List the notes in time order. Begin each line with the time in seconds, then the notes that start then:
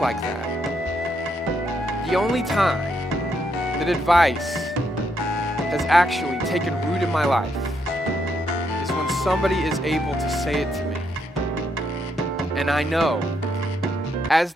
Already playing: E2 G#2 C#4 D4 E4 F#4 G#5
0.03 high bongo, high conga, high timbale, short guiro
0.22 F#2 B3 D4 F#4 G#4 F#5, high bongo, high conga, long guiro
0.43 E2 B3 D4 F#4 G#4 E5, high conga, high timbale
0.64 B3 D4 F#4 G#4, high bongo, high conga, high timbale, low timbale, short guiro
0.86 E2, high bongo, short guiro
1.05 high bongo, high conga, high timbale, long guiro
1.26 high bongo, high conga, high timbale
1.47 A1 B3 D4 F#4 B4, high bongo, low bongo, high conga, low timbale, short guiro
1.66 G#2 G#5, high bongo, high conga, high timbale, short guiro
1.87 B3 C#4 E4 G#4, high bongo, high conga, high timbale, long guiro
2.08 F#2 B3 C#4 E4 G#4 F#5, high conga
2.28 B3 C#4 E4 A4, high bongo, high conga, high timbale, low timbale, short guiro
2.49 F#1 E2 E5, high bongo, high conga, high timbale, short guiro
2.70 high bongo, high conga, high timbale, long guiro
2.90 F#2 F#5, high bongo, high conga
3.11 B1 E2 A#3 C#4 E4 G4 E5, high bongo, low bongo, high conga, high timbale, low timbale, short guiro
3.32 G2 G5, high bongo, high conga, high timbale, short guiro
3.52 F#2 A3 C#4 D4 F#4 F#5, high bongo, high conga, long guiro
3.73 A3 C#4 D4 F#4, high conga, high timbale
3.93 A3 C#4 D4 F#4, high bongo, high conga, high timbale, low timbale, short guiro
4.14 E2 E5, high bongo, short guiro
4.35 D2 D5, high bongo, high conga, high timbale, long guiro
4.55 high bongo, high conga, high timbale
4.76 A1 G#3 C#4 D4 F#4, low bongo, low conga, high timbale, short guiro
4.97 low bongo, low conga, low timbale, short guiro
5.17 G#2 B3 C#4 E4 G#4 G#5, high bongo, high conga, high timbale, long guiro
5.39 high conga
5.58 E2 B3 C#4 E4 G#4 E5, high bongo, high conga, high timbale, low timbale, short guiro
5.79 E2, high bongo, high conga, high timbale, short guiro
5.90 B3 C#4 E4 F#4
5.99 F#5, high bongo, high conga, high timbale, long guiro
6.03 F#2
6.21 high bongo, high conga
6.40 E2 G2 B3 C#4 E4 G#4 E5, high bongo, low bongo, high conga, high timbale, low timbale, short guiro
6.61 F2 F5, high bongo, high conga, high timbale, short guiro
6.82 A#3 D4 F4 A4, high bongo, high conga, long guiro
7.03 high conga, high timbale
7.23 A#3 D4 F4 A4, high bongo, high conga, high timbale, low timbale, short guiro
7.44 C2, high bongo, short guiro
7.55 A#3 D4 F4 G4
7.65 high bongo, high conga, high timbale, long guiro
7.86 D2 E2 E5, high bongo, high conga, high timbale
8.06 F2 A#3 D4 E4 G4, high bongo, low bongo, high conga, low timbale, short guiro
8.27 high bongo, high conga, high timbale, short guiro
8.46 F2 A3 C4 E4 G4 F5, high bongo, high conga, high timbale, long guiro
8.67 A2 A5, high conga
8.88 C3 A3 C4 E4 G4 C6, high bongo, high conga, high timbale, low timbale, short guiro
9.09 C2, high bongo, high conga, high timbale, short guiro
9.20 A3 C4 E4 G4
9.29 A2 A5, high bongo, high conga, high timbale, long guiro
9.51 high bongo, high conga
9.71 C2 A3 C4 E4 G4, high bongo, low bongo, high conga, high timbale, low timbale, short guiro
9.91 G2 G5, high bongo, high conga, high timbale, short guiro
10.11 F2 A#3 D4 D#4 G4 F5, high bongo, high conga, long guiro
10.33 high conga, high timbale
10.53 D#2 A#3 D4 D#4 G4 D#5, high bongo, high conga, high timbale, low timbale, short guiro
10.74 F2, high bongo, short guiro
10.84 A#3 D4 D#4 G4
10.95 high bongo, high conga, high timbale, long guiro
11.15 B1, high bongo, high conga, high timbale
11.35 A#1 A3 C4 D#4 G4, high bongo, high conga, low timbale, short guiro
11.57 low bongo, high conga, high timbale, short guiro
11.77 C4 D4 F4 A4, high bongo, high conga, high timbale, long guiro
11.98 high conga
12.18 C4 D4 F4 A4, high bongo, high conga, high timbale, low timbale, short guiro
12.38 F2, high bongo, high conga, high timbale, short guiro
12.50 C4 D4 F4 A4
12.60 high bongo, high conga, high timbale, long guiro
12.80 high bongo, high conga
13.00 G2 C4 D4 F4 G4, high bongo, low bongo, high conga, high timbale, low timbale, short guiro
13.22 high bongo, high conga, high timbale, short guiro
13.42 A#3 D4 F4 A4, high bongo, high conga, long guiro
13.63 high conga, high timbale
13.83 A#3 D4 F4 A4, high bongo, high conga, high timbale, low timbale, short guiro
14.04 C2, high bongo, short guiro
14.13 A#3 D4 F4 C5
14.24 high bongo, high conga, high timbale, long guiro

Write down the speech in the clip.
like that. The only time that advice has actually taken root in my life is when somebody is able to say it to me, and I know as